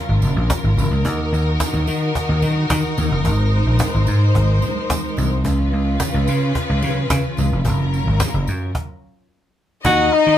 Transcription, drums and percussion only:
0.22 tambourine, muted conga, low conga
0.50 cajon bass, cajon slap, tambourine, high conga
0.77 tambourine, high conga
1.05 cajon bass, tambourine, muted conga
1.34 tambourine
1.60 cajon bass, cajon slap, tambourine, high conga
1.87 tambourine
2.15 cajon bass, tambourine
2.42 tambourine, muted conga, low conga
2.70 cajon bass, cajon slap, tambourine, high conga
2.98 tambourine, high conga
3.25 cajon bass, tambourine, muted conga
3.79 cajon bass, cajon slap, tambourine, high conga
4.07 tambourine
4.35 cajon bass
4.62 tambourine, muted conga, low conga
4.90 cajon bass, cajon slap, tambourine, high conga
5.17 tambourine, high conga
5.44 cajon bass, tambourine, muted conga
6.00 cajon bass, cajon slap, tambourine, high conga
6.28 tambourine
6.55 cajon bass
6.82 tambourine, muted conga, low conga
7.10 cajon bass, cajon slap, tambourine, high conga
7.37 tambourine, high conga
7.65 cajon bass, tambourine, muted conga
7.94 tambourine
8.20 cajon bass, cajon slap, tambourine, high conga
8.47 tambourine
8.75 cajon bass, cajon slap
9.85 cajon bass, tambourine, muted conga

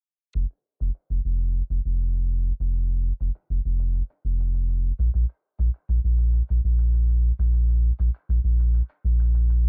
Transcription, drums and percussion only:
0.35 shaker
0.50 shaker
0.80 shaker
0.95 shaker
1.10 shaker
1.40 shaker
1.55 shaker
1.70 shaker
2.00 shaker
2.14 shaker
2.30 shaker
2.60 shaker
2.75 shaker
2.90 shaker
3.20 shaker
3.35 shaker
3.50 shaker
3.80 shaker
3.95 shaker
4.10 shaker
4.40 shaker
4.55 shaker
4.69 shaker
4.99 shaker
5.13 shaker
5.29 shaker
5.59 shaker
5.74 shaker
5.89 shaker
6.18 shaker
6.33 shaker
6.49 shaker
6.79 shaker
6.94 shaker
7.09 shaker
7.39 shaker
7.54 shaker
7.69 shaker
7.99 shaker
8.14 shaker
8.29 shaker
8.59 shaker
8.74 shaker
8.89 shaker
9.19 shaker
9.35 shaker
9.50 shaker

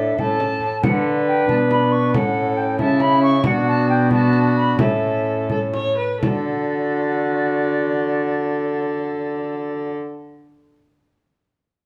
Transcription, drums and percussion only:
0.19 frame drum
0.40 frame drum
0.83 frame drum
1.49 frame drum
1.71 frame drum
2.14 frame drum
2.79 frame drum
3.00 frame drum
3.44 frame drum
4.11 frame drum
4.33 frame drum
4.79 frame drum
5.50 frame drum
5.74 frame drum
6.23 frame drum

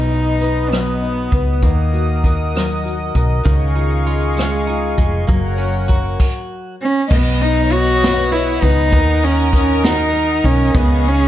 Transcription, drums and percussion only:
0.11 closed hi-hat
0.41 closed hi-hat
0.72 cross-stick, closed hi-hat
1.02 closed hi-hat
1.32 kick, closed hi-hat
1.62 kick, closed hi-hat
1.94 closed hi-hat
2.24 kick, closed hi-hat
2.55 cross-stick, closed hi-hat
2.86 closed hi-hat
3.15 kick, closed hi-hat
3.45 kick, closed hi-hat
3.76 closed hi-hat
4.07 closed hi-hat
4.37 cross-stick, closed hi-hat
4.69 closed hi-hat
4.98 kick, closed hi-hat
5.28 kick, closed hi-hat
5.59 closed hi-hat
5.89 kick, closed hi-hat
6.20 kick, crash
7.11 kick, crash
7.41 closed hi-hat
7.72 closed hi-hat
8.03 snare, closed hi-hat
8.33 closed hi-hat
8.62 kick, closed hi-hat
8.92 kick, closed hi-hat
9.22 closed hi-hat
9.52 kick, snare, closed hi-hat
9.83 snare, closed hi-hat
10.14 closed hi-hat
10.44 kick, closed hi-hat
10.74 kick, closed hi-hat
11.05 closed hi-hat

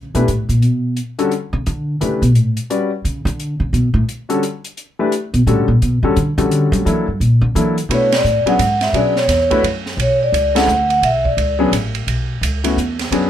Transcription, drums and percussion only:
0.15 closed hi-hat
0.28 closed hi-hat
0.49 closed hi-hat
0.62 closed hi-hat
0.97 closed hi-hat
1.19 closed hi-hat
1.31 closed hi-hat
1.66 closed hi-hat
2.01 closed hi-hat
2.23 closed hi-hat
2.35 closed hi-hat
2.57 closed hi-hat
2.70 closed hi-hat
3.05 closed hi-hat
3.27 closed hi-hat
3.40 closed hi-hat
3.74 closed hi-hat
4.09 closed hi-hat
4.30 closed hi-hat
4.43 closed hi-hat
4.64 closed hi-hat
4.77 closed hi-hat
5.12 closed hi-hat
5.34 closed hi-hat
5.47 closed hi-hat
5.82 closed hi-hat
6.16 closed hi-hat
6.38 closed hi-hat
6.51 closed hi-hat
6.73 closed hi-hat
6.87 closed hi-hat
7.21 closed hi-hat
7.56 closed hi-hat
7.78 closed hi-hat
7.91 ride
8.12 snare, ride
8.25 hi-hat pedal
8.47 ride
8.59 hi-hat pedal, ride
8.81 snare, ride
8.94 ride
9.16 snare
9.29 snare, hi-hat pedal, ride
9.51 kick, ride
9.64 ride
9.86 snare
9.99 ride
10.34 hi-hat pedal, ride
10.56 snare, ride
10.69 hi-hat pedal
10.90 ride
11.03 ride
11.25 kick
11.38 ride
11.73 hi-hat pedal, ride
11.95 ride
12.08 ride
12.43 hi-hat pedal, ride
12.64 ride
12.78 hi-hat pedal
12.99 snare, ride
13.12 ride

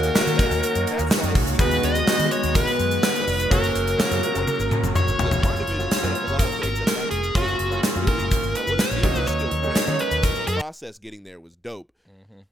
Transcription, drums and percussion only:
0.03 closed hi-hat, shaker
0.15 snare, tambourine, shaker
0.27 closed hi-hat, shaker
0.39 kick, closed hi-hat, shaker
0.51 closed hi-hat, shaker
0.63 closed hi-hat, shaker
0.75 closed hi-hat, shaker
0.87 closed hi-hat, shaker
0.99 closed hi-hat, shaker
1.10 snare, tambourine, shaker
1.23 closed hi-hat, shaker
1.35 kick, open hi-hat, shaker
1.47 closed hi-hat, shaker
1.59 kick, closed hi-hat, shaker
1.71 closed hi-hat, shaker
1.83 closed hi-hat, shaker
1.95 closed hi-hat, shaker
2.07 snare, tambourine, shaker
2.19 closed hi-hat, shaker
2.31 closed hi-hat, shaker
2.43 closed hi-hat, shaker
2.55 kick, closed hi-hat, shaker
2.67 closed hi-hat, shaker
2.79 closed hi-hat, shaker
2.91 closed hi-hat, shaker
3.03 snare, tambourine, shaker
3.15 closed hi-hat, shaker
3.27 open hi-hat, shaker
3.40 closed hi-hat, shaker
3.51 kick, closed hi-hat, shaker
3.63 closed hi-hat, shaker
3.75 closed hi-hat, shaker
3.87 closed hi-hat, shaker
3.99 snare, tambourine, shaker
4.11 closed hi-hat, shaker
4.23 closed hi-hat, shaker
4.35 closed hi-hat, shaker
4.47 high tom, shaker
4.60 shaker
4.71 mid tom, shaker
4.84 mid tom, shaker
4.96 mid tom, shaker
5.08 shaker
5.19 floor tom, shaker
5.31 floor tom, shaker
5.43 kick, closed hi-hat, shaker
5.56 shaker
5.67 closed hi-hat
5.80 shaker
5.91 snare, closed hi-hat, shaker
6.04 shaker
6.15 closed hi-hat
6.27 shaker
6.39 kick, closed hi-hat, shaker
6.52 shaker
6.63 closed hi-hat, shaker
6.75 shaker
6.87 snare, closed hi-hat, shaker
7.00 shaker
7.11 closed hi-hat
7.23 shaker
7.35 kick, closed hi-hat, shaker
7.47 shaker
7.59 closed hi-hat
7.72 shaker
7.83 snare, closed hi-hat, shaker
7.95 shaker
8.07 kick, closed hi-hat
8.19 shaker
8.31 kick, closed hi-hat, shaker
8.43 shaker
8.55 closed hi-hat, shaker
8.67 shaker
8.79 snare, closed hi-hat, shaker
8.91 shaker
9.03 kick, closed hi-hat
9.15 shaker
9.27 closed hi-hat, shaker
9.39 shaker
9.51 closed hi-hat
9.63 shaker
9.75 snare, closed hi-hat, shaker
9.87 shaker
9.99 closed hi-hat
10.11 closed hi-hat, shaker
10.23 kick, closed hi-hat, shaker
10.35 shaker
10.47 closed hi-hat, shaker

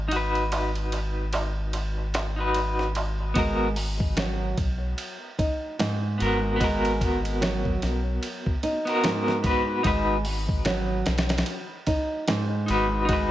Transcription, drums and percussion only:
0.11 ride, darbuka tek
0.35 ride
0.52 ride, darbuka tek
0.75 ride, darbuka tek
0.92 ride, darbuka tek
1.33 snare, ride, darbuka tek
1.57 darbuka tek
1.73 ride, darbuka tek
1.97 darbuka tek
2.14 snare, ride, darbuka tek
2.38 darbuka tek
2.54 ride, darbuka tek
2.79 snare, darbuka tek
2.95 ride, darbuka tek
3.20 darbuka tek
3.35 kick, ride
3.76 open hi-hat
4.00 kick
4.17 snare, ride
4.58 kick, ride
4.98 ride
5.39 kick, ride
5.79 snare, ride
6.20 ride
6.60 kick, ride
6.85 ride
7.01 kick, ride
7.25 ride
7.42 snare, ride
7.65 kick
7.82 snare, ride
8.23 ride
8.46 kick
8.63 ride
8.87 ride
9.04 snare, ride
9.28 snare
9.44 kick, ride
9.84 kick, ride
10.25 open hi-hat
10.49 kick
10.65 snare, ride
11.06 snare, ride
11.18 snare, ride
11.29 snare, ride
11.38 snare, ride
11.46 ride
11.87 kick, ride
12.28 snare, ride
12.68 ride
13.09 kick, ride

